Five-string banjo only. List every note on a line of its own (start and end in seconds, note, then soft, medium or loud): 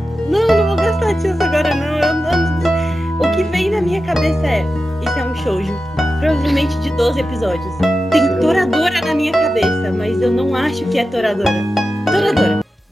0.49 0.77 E5 medium
0.78 1.40 E5 medium
1.40 1.64 F#5 medium
1.65 1.71 F#5 medium
1.71 1.99 G#5 medium
2.03 2.31 F#5 medium
2.33 2.60 F#5 medium
2.65 3.22 E5 medium
3.24 3.88 E5 medium
4.16 5.06 D#5 medium
5.06 5.98 F#5 medium
5.99 7.16 F#5 medium
7.83 8.11 E5 medium
8.12 8.73 E5 medium
8.73 9.02 F#5 medium
9.02 9.33 D#5 medium
9.34 9.62 E5 medium
9.63 10.80 F#5 medium
11.46 11.76 G#5 loud
11.77 12.07 G#5 medium
12.07 12.36 F#5 medium
12.37 12.62 F#5 medium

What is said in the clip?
Não, não vou gastar a chance agora, não. Eu, não- o que vem na minha cabeça é: isso é um shoujo. Provavelmente de 12 episódios. Tem toradora na minha cabeça, mas eu não acho que é toradora. E aí,